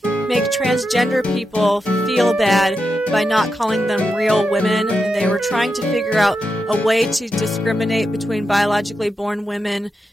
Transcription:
X:1
M:3/4
L:1/8
Q:"Swing" 1/4=198
K:A
V:1 name="Clarinet"
G2 c2 B A- | A3 z3 | A2 d2 c2 | B2 d3 z |
B2 e2 d c | A2 ^d2 c B | G2 c2 B A- | A4 z2 |
z6 | z6 |]
V:2 name="Steel-string acoustic guitar"
[A,,C,E,A,CG] z [A,,C,E,A,CG] z [A,,C,E,A,CG] z | [D,F,A,CF] z [D,F,A,CF] z [D,F,A,CF] z | [B,,F,A,DF] z [B,,F,A,DF] z [B,,F,A,DF] z | [E,B,DG] z [E,B,DG] z [E,B,DG] z |
[A,,C,E,A,CF] z [A,,C,E,A,CF] z [A,,C,E,A,CF] z | [B,,F,A,^DF] z [B,,F,A,DF] z [B,,F,A,DF] z | [E,B,DG] z [E,B,DG] z [E,B,DG] z | [A,,C,E,A,CG] z [A,,C,E,A,CG] z [A,,C,E,A,CG] z |
[A,,C,E,A,CG]6- | [A,,C,E,A,CG]6 |]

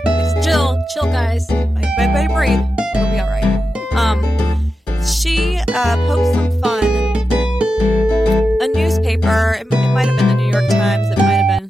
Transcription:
X:1
M:4/4
L:1/8
Q:"Swing" 1/4=124
K:C
V:1 name="Steel-string acoustic guitar"
e6 z g- | g3 f e3 c- | c z6 B- | B2 z A ^G A B A- |
A6 z2 | B c2 d e2 g2 |]
V:2 name="Steel-string acoustic guitar"
[E,B,D^G] [B,DG] [E,B,DG] z [E,B,DG] z [E,B,DG] z | [C,E,G,CEA] [G,CEA] [C,E,G,CEA] z [C,E,G,CEA] z [C,E,G,CEA] z | [D,F,CDA] [CDA] [D,F,CDA] z [D,F,CDA] z [D,F,CDA] z | [E,B,D^G] [B,DG] [E,B,DG] z [E,B,DG] z [E,B,DG] z |
[E,G,CEA] [CEA] [E,G,CEA] z [E,G,CEA] z [E,G,CEA] z | [C,G,B,EG] z [C,G,B,EG] z [C,G,B,EG] z [C,G,B,EG] z |]
V:3 name="Sub bass" clef=bass
E,,4 E,,2 D,,2 | C,,4 G,,,4 | D,,4 A,,,4 | E,,4 B,,,4 |
A,,,4 E,,4 | C,2 B,,2 A,,2 G,,2 |]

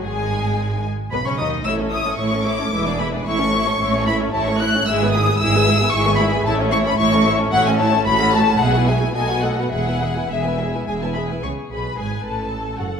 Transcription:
X:1
M:3/4
L:1/16
Q:1/4=111
K:Alyd
V:1 name="Violin section"
g6 z2 b c' d'2 | e'2 d'2 c'2 =d'4 b2 | c'6 b2 a c' f'2 | e'2 d'2 e'4 c'2 b2 |
a2 c' b c'2 z2 f g a2 | b2 a2 f2 g2 g2 f2 | f4 e4 g a b2 | c'2 b2 g2 a4 f2 |]
V:2 name="Violin section"
G6 z2 B c d2 | [ce] [Ac] [ce] [Ac] [ce] [Ac] [ce] [Ac] [Be] [G=d] [Be] [Gd] | [ce] [Ac] [ce] [Ac] [ce] [Ac] [ce] [Ac] [ce] [Ac] [ce] [Ac] | [Ge] [Bg] [Ge] [Bg] [Ge] [Bg] [Ge] [Bg] [Ge] [Bg] [Ge] [Bg] |
[ce] [Ac] [ce] [Ac] [ce] [Ac] [ce] [Ac] [ce] [Ac] [ce] [Ac] | [Fc] [Af] [Fc] [Af] [Ge] [Bg] [Ge] [Bg] [Ad] [Bf] [Ad] [Bf] | [Ge] [Bg] [Ge] [Bg] [Ge] [Bg] [Ge] [Bg] [Ge] [Bg] [Ge] [Bg] | c2 B2 G2 A4 F2 |]
V:3 name="Viola section"
G,6 z2 B, C D2 | [A,E] C [A,E] C [A,E] C [A,E] C [G,E] [B,=D] [G,E] [B,D] | [A,E] C [A,E] C [A,E] C [A,E] C [A,E] C [A,E] C | [G,E] [B,G] [G,E] [B,G] [G,E] [B,G] [G,E] [B,G] [G,E] [B,G] [G,E] [B,G] |
[A,E] C [A,E] C [A,E] C [A,E] C [A,E] C [A,E] C | [A,F] [CA] [A,F] [CA] [G,G] [B,E] [G,G] [B,E] [A,A] [B,F] [A,A] [B,F] | [G,G] [B,E] [G,G] [B,E] [G,G] [B,E] [G,G] [B,E] [G,G] [B,E] [G,G] [B,E] | G4 B4 A4 |]
V:4 name="Cello section" clef=bass
G,,6 z2 B,, C, D,2 | A,,4 A,,4 E,,4 | A,,4 A,,4 A,,4 | G,,4 G,,4 G,,4 |
A,,4 A,,4 A,,4 | A,,4 B,,4 B,,4 | E,,4 E,,4 E,,4 | C,2 B,,2 G,,2 A,,4 F,,2 |]
V:5 name="Double bass section" clef=bass
G,,,6 z2 B,,, z D,,2 | A,,,4 A,,,4 E,,,4 | A,,,4 A,,,4 A,,,4 | G,,,4 G,,,4 G,,,4 |
A,,,4 A,,,4 A,,,4 | A,,,4 B,,,4 B,,,4 | E,,,4 E,,,4 E,,,4 | C,,2 B,,,2 G,,,2 A,,,4 F,,,2 |]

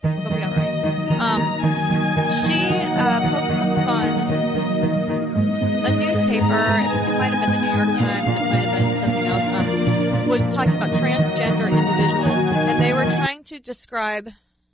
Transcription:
X:1
M:5/4
L:1/16
Q:1/4=113
K:Ebm
V:1 name="Violin section"
e8 b4 a8 | g8 g4 e6 z2 | e8 b4 a8 | f8 f4 =d6 z2 |
e8 b4 a8 |]
V:2 name="Analog synth pad"
[G,B,Ee]16- [G,B,Ee]4- | [G,B,Ee]16- [G,B,Ee]4 | [A,CEe]16- [A,CEe]4 | [F,B,=DB]16- [F,B,DB]4 |
[G,B,EG]16- [G,B,EG]4 |]
V:3 name="Synth arpeggio sound" clef=bass
E, G, G, G, E, z E G, E, z B, G, E, B, G, G, E, G, z E | E, G, G, G, E, z E G, E, z B, G, E, B, G, G, E, G, z E | A, C C C A, z A C A, z E C A, E C C A, C z A | B, =D D D B, z B D B, z F D B, F D D B, D z B |
E, G, G, G, E, z E G, E, z B, G, E, B, G, G, E, G, z E |]
V:4 name="Cello section" clef=bass
E,2 E,2 E,2 E,2 E,2 E,2 E,2 E,2 E,2 E,2 | E,2 E,2 E,2 E,2 E,2 E,2 E,2 E,2 E,2 E,2 | A,,2 A,,2 A,,2 A,,2 A,,2 A,,2 A,,2 A,,2 A,,2 A,,2 | B,,2 B,,2 B,,2 B,,2 B,,2 B,,2 B,,2 B,,2 B,,2 B,,2 |
E,2 E,2 E,2 E,2 E,2 E,2 E,2 E,2 E,2 E,2 |]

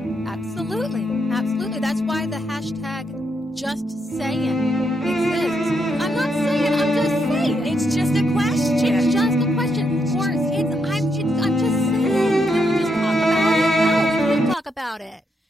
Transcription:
X:1
M:4/4
L:1/16
Q:1/4=68
K:Am
V:1 name="Cello"
A,12 z4 | C4 F2 E2 D6 C A, | B,12- B,2 z2 | C4 G2 F2 E6 D B, |]
V:2 name="Grand piano" clef=bass
A,,2 E,2 C2 A,2 A,,2 E,2 C2 A,2 | A,, E, A, C A, E, A, E, A, E, A, E, A, E, A, E, | ^G,, D, E, B, D B, E, D, E, D, E, B, D E, D, E, | A,, E, A, C A, E, A, E, A, E, A, E, A, E, A, E, |]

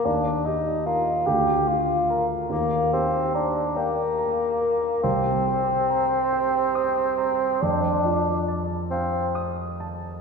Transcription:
X:1
M:6/8
L:1/8
Q:3/8=47
K:Eblyd
V:1 name="Grand piano"
E,, G [Bb] D,, F [Bb] | E,, G b g b B | [K:Fmix] C,, G b g e' b | F,, F a f e' a |]
V:2 name="Bassoon"
D E F G F z | B, C D B,3 | [K:Fmix] C6 | D2 z C z2 |]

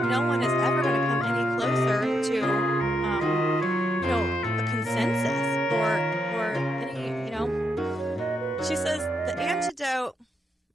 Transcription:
X:1
M:3/4
L:1/16
Q:1/4=74
K:Bbm
V:1 name="Oboe"
f2 e2 d2 f2 e2 z2 | A2 B2 e2 d2 c2 =A2 | B8- B2 z2 | [K:Ebm] z4 G4 F4 |]
V:2 name="Flute"
F8 =G2 =A2 | F8- F2 z2 | d8- d2 z2 | [K:Ebm] A2 B d e c d2 =d e f2 |]
V:3 name="Lute"
z4 [B,DF]4 [=A,E=A]4 | [B,DF]4 [B,CG]4 [=A,CF]4 | z4 [B,DF]4 [B,DF]4 | [K:Ebm] z2 [B,EG]4 [B,EG]2 z2 [B,=DA]2 |]
V:4 name="Lute" clef=bass
B,,2 C,2 D,2 B,,2 C,2 C2 | D,2 z2 E,2 G,2 F,,2 =A,,2 | B,,2 D,2 E,2 F,2 D,2 C,2 | [K:Ebm] E,,2 G,,2 B,,2 G,,2 F,,2 F,2 |]
V:5 name="Cello" clef=bass
B,,2 C,2 D,2 B,,2 C,2 C2 | D,2 D,,2 E,2 G,2 F,,2 =A,,2 | B,,2 D,2 E,2 F,2 D,2 C,2 | [K:Ebm] E,,2 G,,2 B,,2 G,,2 F,,2 F,2 |]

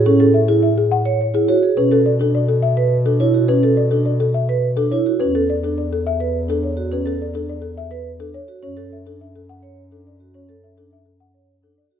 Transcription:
X:1
M:3/4
L:1/16
Q:1/4=105
K:Bdor
V:1 name="Marimba"
A G e G e G f z c G c z | B A d A d A e z2 A c z | B A d A d A e z2 A c z | B A d A d A e z2 A c z |
B A d A d A e z2 A c z | c A e A e A f z2 A d z | c A e A e A f z2 A d z |]
V:2 name="Vibraphone"
C A z E z3 c z E F G | C A z D z3 B z D E F | C A z D z3 B z D E F | C A z D z3 B z D z F |
C A z D z3 B z D z F | C A z D z3 c z D z F | C A z D z3 c z D z F |]
V:3 name="Bass clarinet" clef=bass
A,,12 | B,,12- | B,,12 | E,,12- |
E,,12 | F,,12- | F,,12 |]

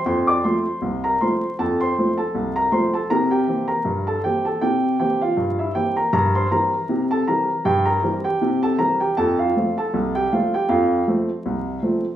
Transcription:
X:1
M:2/4
L:1/16
Q:"Swing 16ths" 1/4=79
K:F
V:1 name="Upright piano"
[cc'] [dd'] [cc']3 [Bb] [cc']2 | [Aa] [cc']2 [Aa]2 [Bb] [cc'] [Aa] | [Bb] [Gg]2 [Bb]2 [Aa] [Gg] [Aa] | [Gg]2 [Gg] [Ff]2 [Ee] [Gg] [Bb] |
[Bb] [cc'] [Bb]3 [Aa] [Bb]2 | [Gg] [Bb]2 [Gg]2 [Aa] [Bb] [Gg] | [Aa] [Ff]2 [Aa]2 [Gg] [Ff] [Gg] | [Ff]2 z6 |]
V:2 name="Upright piano" clef=bass
F,,2 [F,A,C]2 C,,2 [F,A,C]2 | F,,2 [F,A,C]2 C,,2 [F,A,C]2 | C,2 [E,B,C]2 G,,2 [E,B,C]2 | C,2 [E,B,C]2 G,,2 [E,B,C]2 |
G,,2 [E,G,C]2 C,2 [E,G,C]2 | G,,2 [E,G,C]2 C,2 [E,G,C]2 | F,,2 [F,A,C]2 C,,2 [F,A,C]2 | F,,2 [F,A,C]2 C,,2 [F,A,C]2 |]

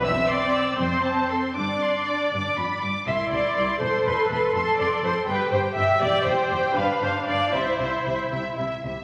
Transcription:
X:1
M:6/8
L:1/16
Q:3/8=80
K:C
V:1 name="Violin section"
e'2 c'2 e'2 c'2 a2 c'2 | d'2 c'2 d'2 d'2 b2 d'2 | c'2 c'2 c'2 c'2 c'2 c'2 | c'2 c'2 c'2 g2 g2 g2 |
g2 g2 g2 f2 f2 f2 | e2 e2 e2 e2 e2 e2 |]
V:2 name="Violin section"
e2 d4 c4 A2 | d8- d2 z2 | e2 d4 c2 B4 | A2 d2 c2 B2 c2 e2 |
d2 c4 B2 c2 d2 | c6 z6 |]
V:3 name="Viola section"
C12 | D8- D z3 | E6 A6- | A6 G6 |
G6 D6 | E8- E z3 |]
V:4 name="Cello section" clef=bass
E,,6 F,,6 | G,,6 G,,2 F,,2 G,,2 | C,,2 C,,2 C,,2 E,,2 E,,2 E,,2 | F,,2 F,,2 F,,2 G,,2 G,,2 G,,2 |
E,,2 E,,2 E,,2 G,,2 G,,2 G,,2 | C,2 C,2 C,2 C,2 C,2 C,2 |]
V:5 name="Double bass section" clef=bass
E,,,6 F,,,6 | G,,,6 G,,,6 | C,,2 C,,2 C,,2 E,,,2 E,,,2 E,,,2 | F,,,2 F,,,2 F,,,2 G,,,2 G,,,2 G,,,2 |
E,,,2 E,,,2 E,,,2 G,,,2 G,,,2 G,,,2 | C,,2 C,,2 C,,2 C,,2 C,,2 C,,2 |]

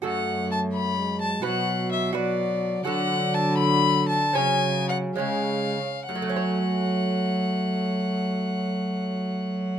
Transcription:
X:1
M:6/8
L:1/8
Q:3/8=76
K:F#m
V:1 name="Violin"
f2 a b2 a | f2 e d3 | f2 a b2 a | g2 f ^e3 |
f6- | f6 |]
V:2 name="Lute"
[FA]6 | [FB]3 [FB]3 | [FA]6 | [Cc]3 [G,Cc]3 |
[F,,F,A,Cc]6- | [F,,F,A,Cc]6 |]
V:3 name="Lute" clef=bass
F,,6 | B,,6 | D,6 | C,3 C,2 z |
z6 | z6 |]
V:4 name="Trombone" clef=bass
A,4 G,2 | F,3 F,3 | F,6 | F,3 G,2 z |
A,6- | A,6 |]
V:5 name="Cello" clef=bass
F,,6 | B,,6 | D,6 | C,3 C,2 z |
F,6- | F,6 |]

